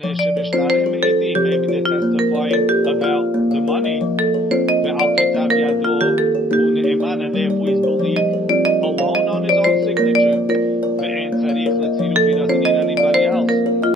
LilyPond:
<<
  \new Staff \with { instrumentName = "Marimba" } { \time 12/8 \key f \mixolydian \tempo 4. = 120 r8 d''4 c''8 c''4 a'4 g'4. f'8~ | f'8 bes'4 a'8 g'4 f'4 r2 | r8 a'4 c''8 ees''4 d''8 c''4 bes'4 f'8 | g'8 a'4 g'1 r8 |
r8 ees''4 d''8 ees''4 f''8 ees''4 d''8 c''4 | bes'8 d''4 bes'2 r2 r8 | r8 a'4 c''8 ees''4 d''8 c''4 bes'4 f'8 | }
  \new Staff \with { instrumentName = "Kalimba" } { \time 12/8 \key f \mixolydian << { r4 a'8 f'4 f'8 c''4. c''4. | r4 d''8 bes'4 bes'8 f''4. f''4 ees''8~ | ees''8 r8 a'8 f'4 f'8 f''4. f''4. | r4 g'8 ees'4 ees'8 d''4. d''4 c''8~ |
c''8 r8 a'8 f'4 f'8 c''4. c''4 bes'8~ | bes'8 r8 d''8 bes'4 bes'8 f''4. f''4 ees''8~ | ees''8 r8 a'8 f'4 f'8 f''4. f''4 ees''8 | } \\ { f4 r8 c'4 a'4 r8 f4 f'4 | bes4 r8 f'4 d''4 r8 bes4 bes'4 | f4 r8 c'4 a'8 r4 bes4 bes'4 | ees4 r8 bes4 g'8 r4 g4 g'4 |
f4 r8 c'4 a'4 r8 f4 f'4 | bes4 r8 f'4 d''4 r8 bes4 bes'4 | f4 r8 c'4 a'8 r4 bes4 bes'4 | } >> }
>>